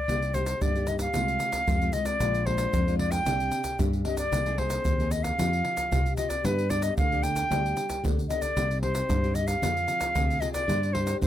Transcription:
Already playing: D5
0.08 C2 C3 A#3 D#4 G4, pandeiro, shaker, surdo
0.22 pandeiro, shaker
0.34 A#3 D#4 G4 C5, pandeiro, shaker, surdo
0.46 pandeiro, shaker
0.61 G2 A#3 D#4 G4 D5, pandeiro, shaker, surdo
0.75 A#3 D#4 G4, pandeiro, shaker
0.87 D#5, pandeiro, shaker
0.99 F5, pandeiro, shaker, surdo
1.14 C2 C3 G#3 C4 F4, pandeiro, shaker, surdo
1.28 pandeiro, shaker
1.40 pandeiro, shaker
1.52 pandeiro, shaker, surdo
1.67 F2 C3 G#3 C4 F4, pandeiro, shaker, surdo
1.81 G#3 C4 F4, pandeiro, shaker
1.93 G#3 C4 F4 D#5, pandeiro, shaker
2.05 D5, pandeiro, shaker, surdo
2.20 A#1 A#2 G#3 D4 F4, pandeiro, shaker, surdo
2.34 pandeiro, shaker
2.46 G#3 D4 F4 C5, pandeiro, surdo
2.58 pandeiro, shaker
2.73 F2, pandeiro, shaker, surdo
2.87 G#3 D4 F4, pandeiro, shaker
2.99 D5, pandeiro
3.11 G5, pandeiro, shaker, surdo
3.25 C2 C3 C4 D4 G4, pandeiro, shaker, surdo
3.40 pandeiro, shaker
3.52 pandeiro, shaker
3.64 pandeiro, shaker, surdo
3.79 G2 C4 D4 G4, pandeiro, shaker, surdo
3.93 pandeiro, shaker
4.04 C4 D4 G4 D#5, pandeiro, surdo
4.17 D5, pandeiro, shaker, surdo
4.32 C2 C3 A#3 D#4 G#4, pandeiro, shaker, surdo
4.46 A#3 D#4 G#4, pandeiro, shaker
4.58 A#3 D#4 G#4 C5, pandeiro, surdo
4.70 pandeiro, shaker
4.85 D#2 C3, pandeiro, shaker, surdo
5.00 A#3 D#4 G#4, pandeiro, shaker
5.11 D#5, pandeiro, shaker
5.23 F5, pandeiro, shaker, surdo
5.38 F2 F3 C4 F4 G4, pandeiro, shaker, surdo
5.53 pandeiro, shaker
5.65 pandeiro
5.77 pandeiro, shaker, surdo
5.92 C2 C3 C4 F4 G4, pandeiro, shaker, surdo
6.06 pandeiro, shaker
6.17 C4 F4 G4 D#5, pandeiro, shaker, surdo
6.29 D5, pandeiro, shaker, surdo
6.44 G2 G3 B3 D4 G4 B4, pandeiro, shaker, surdo
6.59 pandeiro, shaker
6.70 B3 D4 G4 D5, pandeiro, shaker, surdo
6.82 D#5, pandeiro, shaker
6.97 D2 D3 F5, pandeiro, shaker, surdo
7.12 B3 D4 G4, pandeiro, shaker
7.23 G5, pandeiro, shaker
7.36 pandeiro, shaker, surdo
7.51 D2 G3 B3 D4 G4, pandeiro, shaker, surdo
7.66 pandeiro, shaker
7.77 pandeiro, shaker
7.89 pandeiro, shaker, surdo
8.04 D2 D3 B3 D4 G4, pandeiro, shaker, surdo
8.19 pandeiro, shaker
8.29 B3 D4 G4 D#5, pandeiro, shaker
8.41 D5, pandeiro, shaker, surdo
8.56 C2 C3 C4 D#4 G4, pandeiro, shaker, surdo
8.71 pandeiro, shaker
8.82 C4 D#4 G4 C5, pandeiro, surdo
8.95 pandeiro, shaker
9.09 G2, pandeiro, shaker, surdo
9.24 C4 D#4 G4, pandeiro, shaker
9.35 D#5, pandeiro, shaker
9.47 F5, pandeiro, shaker, surdo
9.62 F2 F3 C4 F4 G#4, pandeiro, shaker, surdo
9.77 pandeiro, shaker
9.88 pandeiro, shaker
10.01 pandeiro, shaker, surdo
10.15 D2 C3 C4 F4 G#4, pandeiro, shaker, surdo
10.30 pandeiro, shaker
10.40 C4 F4 G#4 D#5, pandeiro, shaker
10.53 D5, pandeiro, shaker, surdo
10.68 G2 G3 D4 G4 C5, pandeiro, shaker, surdo
10.83 pandeiro, shaker
10.93 D4 G4 C5, pandeiro, surdo
11.07 pandeiro, shaker
11.21 G2 D3 C5, pandeiro, shaker, surdo

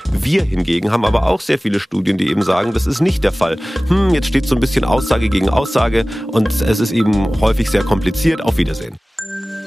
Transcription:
0.01 closed hi-hat
0.05 A#1, kick, closed hi-hat
0.09 kick
0.12 kick, closed hi-hat
0.16 kick, closed hi-hat
0.23 kick, closed hi-hat
0.39 kick, closed hi-hat
0.60 closed hi-hat
0.73 closed hi-hat
0.94 closed hi-hat
1.06 A#1, kick, cross-stick, closed hi-hat
1.13 kick
1.17 kick
1.27 closed hi-hat
1.40 closed hi-hat
1.61 closed hi-hat
1.74 closed hi-hat
1.95 closed hi-hat
2.07 closed hi-hat
2.28 closed hi-hat, high woodblock
2.41 cross-stick, closed hi-hat, high woodblock
2.46 high woodblock
2.52 cross-stick, high woodblock
2.57 high woodblock
2.62 cross-stick, closed hi-hat, high woodblock
2.65 closed hi-hat, high woodblock
2.68 closed hi-hat, high woodblock
2.72 C2 A#3 D4 D#4 C5, closed hi-hat
2.75 closed hi-hat
2.96 closed hi-hat, high woodblock
3.08 kick, closed hi-hat
3.29 closed hi-hat
3.31 closed hi-hat
3.38 closed hi-hat
3.42 closed hi-hat
3.49 closed hi-hat
3.53 closed hi-hat
3.76 C2, cross-stick, closed hi-hat
3.97 closed hi-hat
4.10 G1, closed hi-hat
4.31 closed hi-hat
4.43 closed hi-hat
4.64 closed hi-hat
4.77 closed hi-hat
4.98 closed hi-hat, high woodblock
5.00 high woodblock
5.07 high woodblock
5.11 C2, cross-stick, closed hi-hat
5.18 high woodblock
5.22 high woodblock
5.32 closed hi-hat, high woodblock
5.44 C2, closed hi-hat
5.65 closed hi-hat, high woodblock
5.78 kick, closed hi-hat
5.99 closed hi-hat
6.12 closed hi-hat
6.33 closed hi-hat
6.46 C2, cross-stick
6.67 closed hi-hat
6.73 closed hi-hat
6.79 closed hi-hat
6.90 closed hi-hat
7.00 high woodblock
7.13 G1, closed hi-hat
7.34 kick, closed hi-hat
7.36 closed hi-hat
7.42 closed hi-hat
7.47 closed hi-hat
7.54 closed hi-hat
7.58 closed hi-hat
7.68 closed hi-hat, high woodblock
7.80 cross-stick, closed hi-hat, high woodblock
8.01 closed hi-hat
8.14 G#1 G#3 D#4 G4, closed hi-hat
8.35 high woodblock
8.48 kick, closed hi-hat
8.69 closed hi-hat
8.82 closed hi-hat

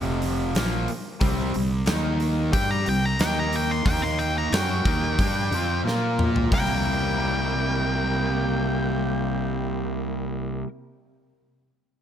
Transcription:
Already playing: F1 F2 C3 F3
0.22 open hi-hat
0.54 A#1 A#2 F3 A#3, snare, open hi-hat
0.88 muted fingered electric bass stroke, muted overdriven electric guitar stroke, open hi-hat
1.20 C2 C3 G3 C4, kick, open hi-hat
1.54 C2 C3 G3, open hi-hat
1.86 D#2 D#3 A#3 D#4, snare, open hi-hat
2.20 open hi-hat
2.52 G2 G3 D4 G4 G5, kick, open hi-hat
2.71 A#5
2.86 C2 C3 G3 G5, open hi-hat
3.05 A#5
3.19 D#2 D#3 A#3 D#4 G5, snare, open hi-hat
3.39 A#5
3.53 G5, open hi-hat
3.71 C6
3.85 D#2 D#3 A#3 D#4 G5, kick, open hi-hat
4.02 C6
4.19 G5, open hi-hat
4.38 A#5
4.52 F#2 F#3 C#4 F#4 G5, snare, open hi-hat
4.85 D#2 D#3 A#3 D#4, kick, open hi-hat
5.19 G2 G3 D4 G4, kick, open hi-hat
5.51 F2 F3 C4 F4, open hi-hat
5.84 A#2 A#3 F4 A#4, snare
6.19 mid tom
6.36 floor tom
6.52 C2 C3 G3 A#3 E4 G5, kick, open hi-hat
6.56 A#4

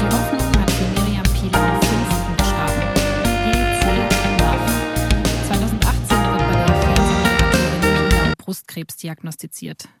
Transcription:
Already playing: A#1 A#2 D#4 F4 G#4 A#4
0.11 A#3, closed hi-hat
0.39 A#1, muted clean electric guitar stroke, closed hi-hat
0.54 G#3, kick
0.68 A#1, snare, closed hi-hat
0.96 A#1 G3, closed hi-hat
1.25 A#1, muted clean electric guitar stroke, kick, closed hi-hat
1.53 A#1 G#3 D#4 F4 G#4 A#4, closed hi-hat
1.68 G3
1.82 A#1, snare, closed hi-hat
2.11 F#1 F3, closed hi-hat
2.38 G1 G2 G3 D4 F4 G4 A#4, kick, closed hi-hat
2.67 G1, muted clean electric guitar stroke, closed hi-hat
2.82 C4
2.96 G1, snare, closed hi-hat
3.24 G1 A#3 F4, closed hi-hat
3.53 G1, muted clean electric guitar stroke, kick, closed hi-hat
3.81 G1 C4 D4 F4 G4 A4, kick, closed hi-hat
3.88 A#4
3.96 A#3
4.10 G1 F4, snare, closed hi-hat
4.24 G3
4.38 A#1 A#2 D#4 F4 G#4 A#4, muted clean electric guitar stroke, kick, closed hi-hat
4.53 C4
4.67 A#3, closed hi-hat
4.96 A#1, muted clean electric guitar stroke, closed hi-hat
5.11 G#3, kick
5.25 A#1, snare, closed hi-hat
5.53 A#1 G3, closed hi-hat
5.82 A#1, muted clean electric guitar stroke, kick, closed hi-hat
6.10 A#1 G#3 D#4 F4 G#4 A#4, closed hi-hat
6.25 G3
6.39 A#1 F4, high tom
6.53 C5 D#5, mid tom
6.67 D2 F3 G4 D5 F5, mid tom
6.81 C5 D#5, floor tom
6.96 D#2 D#3 G3 A#3 D#4 G4 A#4, kick, crash
7.11 muted clean electric guitar stroke
7.25 A#3 A#4, closed hi-hat
7.39 D#2 C4, kick
7.53 D#2 A#3 C5, snare, closed hi-hat, tambourine
7.82 D#2 G3 D#4 A#4, muted clean electric guitar stroke, closed hi-hat
7.96 G3
8.11 D#2 A#4, kick, closed hi-hat
8.25 A#3

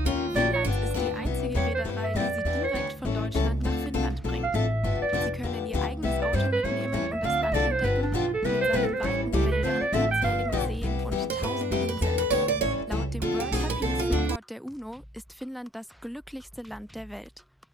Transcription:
0.05 D#2 D#3 A#3 C#4 F4 G4 A#4
0.34 A#1 D#3 A#3 C#4 G4 A#4 D5
0.53 C#5
0.65 G1 D3 F3 B3 D4 G4
0.94 D2 D3 F3 B3 D4 G4
1.24 C2 C3 G3 B3 E4 G4
1.54 E2 C3 G3 B3 E4 G4 C#5
1.74 C5
1.84 G2 C3 G3 B3 E4 G4
2.04 E5
2.15 F2 C3 G3 B3 E4 G4 D5
2.45 E2 E3 B3 D4 G4
2.64 C#5
2.74 D2 E3 B3 D4 G4
3.05 A1 E3 G3 C#4 E4 A4
3.34 C#2 E3 G3 C#4 E4 A4
3.64 D2 D3 F3 C4 D4 A4
3.94 C2 D3 F3 C4 D4 A4
4.24 B1 D3 F3 C4 D4 A4
4.43 F5
4.54 A1 D3 F3 C4 D4 A4 E5
4.83 G1 D3 F3 B3 D4 G4
5.02 D5, muted upright bass stroke
5.13 F1 D3 F3 B3 D4 G4
5.43 F2 D3 F3 B3 D4 G4
5.73 D2 D3 F3 B3 D4 G4
6.02 C2 C3 G3 B3 E4 G4 E5
6.22 D5
6.33 G2 C3 G3 B3 E4 G4 C5
6.52 B4
6.64 A2 E3 G3 C#4 E4 A4 C#5
6.93 E2 E3 G3 C#4 E4 A4
7.12 E5
7.23 D2 D3 F3 C4 D4 A4 F5
7.43 E5
7.52 C2 D3 F3 C4 D4 A4 D5
7.71 C5
7.82 G1 D3 F3 B3 D4 G4 B4
8.03 D4
8.12 B1 D3 F3 B3 D4 F4 G4
8.34 A4
8.43 C2 C3 G3 B3 E4 G4 B4
8.61 C5
8.73 B1 C3 G3 B3 E4 G4 B4
8.84 A4
8.91 C5, muted upright bass stroke
9.03 A1 E3 G3 C#4 E4 A4 C#5
9.23 E4
9.32 C#2 E3 G3 C#4 E4 G4 A4
9.52 B4
9.63 D2 D3 F3 C4 D4 A4 C5
9.81 D5, muted upright bass stroke
9.93 A1 D3 F3 C4 D4 A4 E5
10.11 G5
10.21 G1 D3 F3 B3 D4 G4 F5
10.52 B1 D3 F3 B3 D4 G4
10.82 C2 C3 G3 B3 E4 G4
11.11 E2 C3 G3 B3 E4 G4
11.30 C5
11.42 G2 C3 G3 B3 E4 G4 B4
11.61 D4
11.71 F2 C3 G3 B3 E4 G4
11.89 B4
12.01 E2 E3 B3 D4 G4 A4
12.18 B4
12.30 D2 E3 B3 D4 G4 C#5
12.48 D5
12.61 A1 E3 G3 C#4 E4 A4 C#5
12.80 muted upright bass stroke
12.91 C#2 E3 G3 C#4 E4 A4
13.21 D2 D3 F3 C4 D4 F4 A4
13.40 G4
13.51 B1 D3 F3 C4 D4 G#4 A4
13.70 B4
13.82 C2 D3 F3 C4 D4 A4
13.99 F4
14.11 D2 D3 F3 C4 D4 A4
14.29 E4

